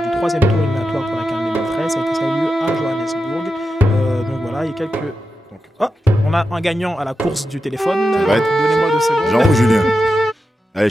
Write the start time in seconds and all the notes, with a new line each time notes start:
0.00 F4
0.42 E4, frame drum, darbuka dum
0.98 darbuka ka
1.55 darbuka tek, frame drum
2.12 darbuka ka
2.68 darbuka tek, frame drum
3.25 darbuka ka
3.81 frame drum, darbuka dum
4.93 darbuka tek, frame drum
6.07 darbuka dum, frame drum
6.63 darbuka ka
7.20 darbuka tek, frame drum
7.76 G4, darbuka ka
8.25 A#4
8.32 A4, darbuka tek, frame drum
8.88 A#4, darbuka ka
9.17 A4
9.45 darbuka dum, frame drum